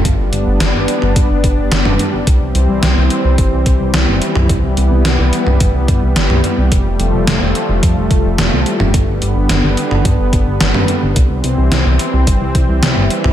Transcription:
<<
  \new Staff \with { instrumentName = "Analog synth pad" } { \time 4/4 \key c \major \tempo 4 = 108 << { <b d'>1 | c'1 | b1 | a1 |
b1 | <g c'>1 | } \\ { g1 | e1~ | e1 | f1 |
d1 | e1 | } >> }
  \new Staff \with { instrumentName = "Analog synth bass" } { \clef bass \time 4/4 \key c \major g,,16 g,,16 g,,16 g,,16 g,,16 g,,16 r16 g,,16 g,16 g,,16 g,,16 g,,16 g,,16 f,,16 r16 g,,16 | c,16 c,16 c,16 c,16 c,16 c,16 r16 c,16 g,,16 c,16 c,16 c,16 c,16 g,,16 r16 c,16 | c,16 c,16 c,16 c,16 c,16 c,16 r16 c,16 g,,16 c,16 g,,16 c,16 g,,16 c,16 r16 c,16 | f,,16 f,,16 f,,16 f,,16 f,,16 f,,16 r16 f,,16 f,16 f,,16 f,,16 f,,16 f,,16 c,16 r16 f,,16 |
g,,16 g,,16 g,,16 g,,16 g,,16 g,,16 r16 g,,16 g,16 g,,16 g,,16 g,,16 g,,16 f,,16 r16 g,,16 | c,16 c,16 c,16 c,16 c,16 c,16 r16 c,16 g,,16 c,16 c,16 c,16 c,16 g,,16 r16 c,16 | }
  \new DrumStaff \with { instrumentName = "Drums" } \drummode { \time 4/4 <hh bd>8 hh8 <hh sn>8 hh16 toml16 <hh bd>8 <hh bd>8 <hh sn>16 toml16 hh8 | <hh bd>8 hh8 <hh sn>8 hh8 <hh bd>8 <hh bd>8 <hh sn>8 hh16 toml16 | <hh bd>8 hh8 <hh sn>8 hh16 toml16 <hh bd>8 <hh bd>8 <hh sn>16 toml16 hh8 | <hh bd>8 hh8 <hh sn>8 hh8 <hh bd>8 <hh bd>8 <hh sn>8 hh16 toml16 |
<hh bd>8 hh8 <hh sn>8 hh16 toml16 <hh bd>8 <hh bd>8 <hh sn>16 toml16 hh8 | <hh bd>8 hh8 <hh sn>8 hh8 <hh bd>8 <hh bd>8 <hh sn>8 hh16 toml16 | }
>>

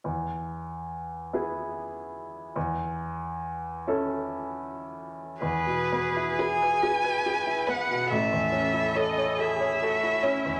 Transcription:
<<
  \new Staff \with { instrumentName = "Violin" } { \time 6/8 \key e \major \tempo 4. = 47 r2. | r2. | b'4 gis''4. fis''8 | e''4 dis''8 e''4. | }
  \new Staff \with { instrumentName = "Violin" } { \time 6/8 \key e \major r2. | r2. | r4 b'8 r4 b'8 | r4 cis''8 r4 cis''8 | }
  \new Staff \with { instrumentName = "Cello" } { \time 6/8 \key e \major r2. | r2. | gis'4. b'4. | a'4. gis'8 fis'8 e'8 | }
  \new Staff \with { instrumentName = "Grand piano" } { \time 6/8 \key e \major e,4. <b e' gis'>4. | e,4. <cis' e' a'>4. | e,16 b,16 b16 e'16 gis'16 b'16 gis'16 b'16 gis'16 e'16 b16 b,16 | a,,16 e,16 cis'16 e'16 a'16 cis''16 a'16 cis''16 a'16 e'16 cis'16 e,16 | }
>>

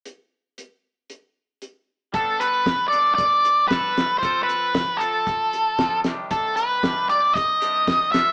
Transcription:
<<
  \new Staff \with { instrumentName = "Lead electric guitar" } { \time 4/4 \key g \mixolydian \tempo 4 = 115 r1 | a'8 b'4 d''8 d''4 b'4 | c''8 b'4 a'2 r8 | a'8 b'4 d''8 ees''4. e''8 | }
  \new Staff \with { instrumentName = "Clean electric guitar" } { \time 4/4 \key g \mixolydian r1 | <g b d' a'>4. <g b d' a'>4. <g b d' a'>4 | <f c' f' a'>4. <f c' f' a'>4. <f c' f' a'>8 <c ees g d' g'>8~ | <c ees g d' g'>4 <c ees g d' g'>4. <c ees g d' g'>4 <d a d' f'>8 | }
  \new DrumStaff \with { instrumentName = "Drums" } \drummode { \time 4/4 hh4 hh4 hh4 hh4 | <hh bd>8 hh8 <hh bd sn>8 hh8 <hh bd>8 hh8 <hh bd sn>8 <hh sn>8 | <hh bd>8 hh8 <hh bd sn>8 hh8 <hh bd>8 hh8 <hh bd sn>8 <hh sn>8 | <hh bd>8 hh8 <hh bd sn>8 hh8 <hh bd>8 hh8 <hh bd sn>8 <hh sn>8 | }
>>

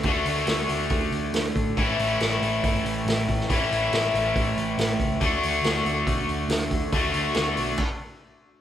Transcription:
<<
  \new Staff \with { instrumentName = "Overdriven electric guitar" } { \time 4/4 \key d \lydian \tempo 4 = 140 <d a d' fis'>1 | <a, e a cis' e'>1 | <a, e a cis' e'>1 | <d a d' fis'>1 |
<d a d' fis'>2 r2 | }
  \new Staff \with { instrumentName = "Picked electric bass" } { \clef bass \time 4/4 \key d \lydian d,8 d,8 d,8 d,8 d,8 d,8 d,8 a,8 | a,,8 a,,8 a,,8 a,,8 g,,8 a,,8 a,,4 | a,,8 a,,8 a,,8 a,,8 a,,8 a,,8 a,,8 cis,8 | d,8 d,8 d,8 d,8 b,,8 d,8 d,4 |
d,8 d,8 d,8 b,,8 r2 | }
  \new DrumStaff \with { instrumentName = "Drums" } \drummode { \time 4/4 <hho bd>8 hho8 <hho sn>8 hho8 <hho bd>8 hho8 <hho sn>8 <hho bd>8 | <hho bd>8 hho8 <hho sn>8 hho8 <hho bd>8 hho8 <hho sn>8 <hho bd>16 sn16 | <hho bd>8 hho8 <hho sn>8 hho8 <hho bd>8 hho8 <hho sn>8 <hho bd>8 | <hho bd>8 hho8 <hho sn>8 hho8 <hho bd>8 hho8 <hho sn>8 <hho bd>8 |
<hho bd>8 hho8 <hho sn>8 hho8 <cymc bd>4 r4 | }
>>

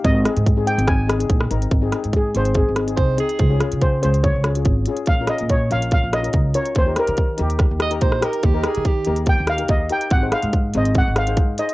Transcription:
<<
  \new Staff \with { instrumentName = "Steel pan" } { \time 4/4 \key aes \major \tempo 4 = 143 ees''4. g''8 aes''4. r8 | r4 aes'8 c''8 aes'4. r8 | r4 c''8 c''8 des''4. r8 | f''8 ees''8 des''8 f''8 f''8 ees''4 des''8 |
c''8 bes'4 g'2~ g'8 | r2 g''8 f''8 ees''8 g''8 | ges''8 f''4 ees''8 ges''8 f''4 ees''8 | }
  \new Staff \with { instrumentName = "Alto saxophone" } { \time 4/4 \key aes \major r1 | r2. c''8 aes'8~ | aes'8. r2. r16 | r1 |
r2 r8 ees''8 c''8 bes'8 | g'8 aes'8 g'8. r2 r16 | r1 | }
  \new Staff \with { instrumentName = "Steel pan" } { \time 4/4 \key aes \major r8 <c' ees' aes'>8 r16 <c' ees' aes'>16 <c' ees' aes'>8 r8 <c' ees' aes'>16 <c' ees' aes'>8 r16 <c' ees' bes'>8 | r16 <c' ees' aes'>16 <c' ees' aes'>8 r8 <c' ees' aes'>8 r8 <c' ees' aes'>16 <c' ees' aes'>8 r16 <c' ees' aes'>8 | r16 <des' f' aes'>16 <des' f' aes'>8 r8 <des' f' aes'>8 r8 <des' f' aes'>16 <des' f' aes'>8 r16 <des' f' aes'>8 | r16 <des' f' bes'>16 <des' f' bes'>8 r8 <des' f' bes'>8 r8 <des' f' bes'>16 <des' f' bes'>8 r16 <des' f' bes'>8 |
r16 <ees' g' bes'>16 <ees' g' bes'>8 r8 <ees' g' bes'>8 r8 <ees' g' bes'>16 <ees' g' bes'>8 r16 <ees' g' bes'>8 | r16 <ees' g' bes'>16 <ees' g' bes'>8 r8 <ees' g' bes'>8 r8 <ees' g' bes'>16 <ees' g' bes'>8 r16 <ees' g' bes'>8 | r16 <ees' aes' c''>16 <ees' aes' c''>8 r8 <ees' aes' c''>8 r8 <ees' aes' c''>16 <ees' aes' c''>8 r16 <ees' aes' c''>8 | }
  \new Staff \with { instrumentName = "Upright bass" } { \clef bass \time 4/4 \key aes \major aes,,8 r16 aes,4 aes,,4~ aes,,16 bes,,8 aes,,8 | aes,,8 r16 aes,8. aes,,8. aes,,8. c,8 r8 | des,8 r16 des8. des,8. des,8. aes,,8 r8 | bes,,8 r16 bes,8. bes,,8. bes,,8. des,8 r8 |
ees,8 r16 ees8. ees,8. ees,8. bes,,8 r8 | ees,8 r16 ees8. ees,8. ees,8. ees,8 r8 | aes,,8 r16 aes,8. aes,,8. aes,,8. aes,8 r8 | }
  \new DrumStaff \with { instrumentName = "Drums" } \drummode { \time 4/4 <hh bd>8 <hh ss>16 hh16 <hh bd>8 hh16 hh16 <hh bd ss>8 <hh ss>16 hh16 <hh bd>16 ss16 hh16 hh16 | <hh bd>8 <hh ss>16 hh16 <hh bd>8 hh16 hh16 <hh bd>8 <hh ss>16 hh16 <hh bd>8 hh16 hh16 | <hh bd>8 <hh ss>16 hh16 <hh bd>8 hh16 hh16 <hh bd>8 <hh ss>16 hh16 <hh bd>8 hh16 hh16 | <hh bd>8 <hh ss>16 hh16 <hh bd>8 hh16 hh16 <hh bd>8 <hh ss>16 hh16 <hh bd>8 hh16 hh16 |
<hh bd>8 <hh ss>16 hh16 <hh bd>8 hh16 hh16 <hh bd ss>8 <hh ss>16 hh16 <hh bd>16 ss16 <hh ss>16 hh16 | <hh bd>8 <hh ss>16 hh16 <hh bd>8 hh16 hh16 <hh bd>8 <hh ss>16 hh16 <hh bd>8 hh16 hh16 | <hh bd>8 <hh ss>16 hh16 <hh bd>8 hh16 hh16 <hh bd>8 <hh ss>16 hh16 <hh bd>8 hh16 hh16 | }
>>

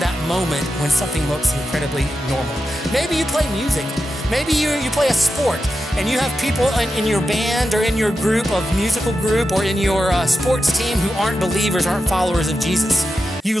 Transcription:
<<
  \new Staff \with { instrumentName = "Tonewheel organ" } { \time 4/4 \key d \lydian \tempo 4 = 107 r1 | r1 | r1 | a'4. b'8 a'8 a'8 e'8. r16 |
a'4. b'8 a'8 gis'8 fis'8. r16 | a'4. b'8 a'8 a'8 e'8. r16 | }
  \new Staff \with { instrumentName = "Distorted electric guitar" } { \clef bass \time 4/4 \key d \lydian <b, fis b dis' fis'>2.~ <b, fis b dis' fis'>8 <cis e gis cis' e'>8~ | <cis e gis cis' e'>2.~ <cis e gis cis' e'>8 r8 | <a, e a cis' e'>2 <d a d' fis'>2 | <d a d'>8 <d a>8 <d a>8 <d a>8 <d a>8 <d a>8 <d a d'>8 <cis e a>8 |
<cis e>8 <cis e>8 <cis e>8 <cis e>8 <cis e>8 <cis e>8 <cis e a>8 <d a d'>8 | <d a>8 <d a>8 <d a>8 <d a>8 <d a>8 <d a>8 <d a d'>8 <d a d'>8 | }
  \new Staff \with { instrumentName = "Distorted electric guitar" } { \clef bass \time 4/4 \key d \lydian b,8 fis8 b8 fis8 b8 dis'8 fis8 cis8 | cis8 e8 gis8 e8 gis8 cis'8 e8 gis8 | a,8 e8 a8 e8 d8 d'8 d8 a8 | <d a d'>8 <d a>8 <d a>8 <d a>8 <d a>8 <d a>8 <d a d'>8 <cis e a>8 |
<cis e>8 <cis e>8 <cis e>8 <cis e>8 <cis e>8 <cis e>8 <cis e a>8 <d a d'>8 | <d a>8 <d a>8 <d a>8 <d a>8 <d a>8 <d a>8 <d a d'>8 <d a d'>8 | }
  \new Staff \with { instrumentName = "Picked electric bass" } { \clef bass \time 4/4 \key d \lydian b,,8 b,,8 b,,8 b,,8 b,,8 b,,8 b,,8 cis,8 | cis,8 cis,8 cis,8 cis,8 cis,8 cis8 cis,8 b,,8 | a,,8 a,,8 a,,8 e,8 d,8 d,8 d,8 d,8 | d,8 d,8 d,8 d,8 d,8 d,8 c,8 cis,8 |
cis,8 cis,8 e,8 cis,8 b,8 cis,8 cis,8 d,8 | d,8 d,8 d,8 d,8 d,8 d,8 d,8 fis,8 | }
  \new DrumStaff \with { instrumentName = "Drums" } \drummode { \time 4/4 <hh bd>8 hh8 <hh sn tamb>8 hh8 <hh bd>8 <hh bd>8 <hh sn tamb>8 <hh bd>8 | hh8 hh8 <hh sn tamb>8 hh8 <hh bd>8 <hh bd>8 <hh sn tamb>8 <hh bd>8 | <hh bd>8 hh8 <hh sn tamb>8 hh8 <hh bd>8 <hh bd>8 sn8 toml16 tomfh16 | <cymc bd>8 hh8 <hh sn tamb>8 <hh bd>16 sn16 <hh bd>8 hh8 <hh sn tamb>8 <hh bd>8 |
hh8 hh8 <hh sn tamb>8 <hh bd>8 <hh bd>8 hh8 <hh sn tamb>8 <hh bd>8 | hh8 hh8 <hh sn tamb>8 <hh bd>8 <hh bd>8 hh8 <hh sn tamb>8 <hh bd>8 | }
>>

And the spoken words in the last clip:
that moment when something looks incredibly normal. Maybe you play music. Maybe you, you play a sport and you have people in, in your band or in your group of musical group or in your uh, sports team who aren't believers, aren't followers of Jesus. You